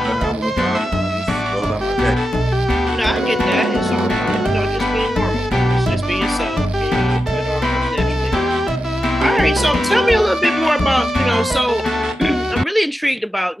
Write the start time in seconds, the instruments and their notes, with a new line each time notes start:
Already playing: upright bass D2, clean electric guitar B3 D4 G4, transistor combo organ B4
0.04 short guiro
0.21 upright bass D2, transistor combo organ A4, cowbell, long guiro
0.42 transistor combo organ C5
0.56 upright bass F#2, clean electric guitar A3 D4 F#4, cowbell, high conga, short guiro
0.75 transistor combo organ E5, short guiro
0.92 upright bass F#2, cowbell, low conga, long guiro
1.27 upright bass A1, clean electric guitar A3 D4 F#4, transistor combo organ D5, cowbell, high conga, low conga, short guiro
1.45 short guiro
1.62 upright bass G1, transistor combo organ D4, cowbell, long guiro
1.81 transistor combo organ G4
1.98 upright bass B1, clean electric guitar B3 D4 G4, cowbell, high conga, short guiro
2.16 transistor combo organ A4, short guiro
2.33 upright bass B1, cowbell, low conga, long guiro
2.52 transistor combo organ G4
2.69 upright bass D2, clean electric guitar B3 D4 G4, cowbell, high conga, short guiro
2.87 transistor combo organ F#4, short guiro
3.04 upright bass D2, cowbell, high timbale, long guiro
3.16 high timbale
3.22 accordion B4
3.39 upright bass F#2, clean electric guitar A3 D4 F#4, accordion B4, cowbell, high conga, low timbale, short guiro
3.52 high timbale
3.57 short guiro
3.63 low timbale
3.74 upright bass F#2, accordion A4, cowbell, high conga, low timbale, long guiro
3.86 low timbale
3.92 high conga
3.99 low timbale
4.10 upright bass A1, clean electric guitar A3 D4 F#4, accordion A4, cowbell, low timbale, short guiro
4.22 low timbale
4.27 transistor combo organ F#4, low conga, short guiro
4.34 low timbale
4.45 upright bass G1, transistor combo organ G4, cowbell, long guiro
4.79 clean electric guitar B3 D4 G4, transistor combo organ B4, cowbell, high conga, short guiro
4.99 short guiro
5.16 upright bass G1, transistor combo organ A4, cowbell, low conga, long guiro
5.34 high conga
5.51 upright bass B1, clean electric guitar B3 D4 G4, transistor combo organ G4, cowbell, high conga, low timbale, short guiro
5.70 short guiro
5.86 upright bass G1, transistor combo organ E4, cowbell, low conga, long guiro
6.03 transistor combo organ D4
6.21 clean electric guitar B3 D4 G4, cowbell, high conga, short guiro
6.39 transistor combo organ E4, short guiro
6.57 upright bass G1, transistor combo organ D4, cowbell, low conga, long guiro
6.74 transistor combo organ G4
6.92 upright bass B1, clean electric guitar B3 D4 G4, cowbell, high conga, low conga, low timbale, short guiro
7.08 transistor combo organ G4, short guiro
7.26 upright bass C2, transistor combo organ A4, cowbell, long guiro
7.62 clean electric guitar C4 E4 G4, transistor combo organ B4, cowbell, high conga, short guiro
7.81 short guiro
7.98 upright bass C2, transistor combo organ A4, cowbell, low conga, long guiro
8.32 upright bass E2, clean electric guitar C4 E4 G4, transistor combo organ G4, cowbell, high conga, low timbale, short guiro
8.51 short guiro
8.67 upright bass C2, transistor combo organ E4, cowbell, long guiro
8.84 transistor combo organ E4
9.03 clean electric guitar C4 E4 G4, cowbell, high conga, short guiro
9.21 transistor combo organ G4, high timbale, short guiro
9.38 upright bass C2, transistor combo organ G4, cowbell, low conga, long guiro
9.56 transistor combo organ B4, low timbale
9.74 upright bass E2, clean electric guitar C4 E4 G4, cowbell, high conga, low conga, short guiro
9.91 transistor combo organ G4, low timbale, short guiro
10.08 upright bass D2, transistor combo organ F#4, cowbell, long guiro
10.26 transistor combo organ D5
10.43 clean electric guitar A3 D4 F#4, cowbell, high conga, short guiro
10.62 short guiro
10.79 upright bass D2, transistor combo organ D5, cowbell, low conga, long guiro
10.97 high conga
11.15 upright bass F#2, clean electric guitar A3 D4 F#4, cowbell, high conga, short guiro
11.32 transistor combo organ C5, short guiro
11.50 upright bass D2, transistor combo organ B4, cowbell, long guiro
11.68 transistor combo organ A4
11.84 clean electric guitar A3 D4 F#4, cowbell, high conga, short guiro
12.03 transistor combo organ A4, short guiro
12.21 upright bass D2, transistor combo organ F#4, cowbell, low conga, long guiro
12.56 upright bass F#2, clean electric guitar A3 D4 F#4, cowbell, high conga, low timbale, short guiro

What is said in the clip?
problem. I want no problem. I mean, just go about my day. No, I get that. It's all about, you know, just being normal. It's just be yourself. You know, it all comes naturally. All right. So tell me a little bit more about, you know, so I'm really intrigued about,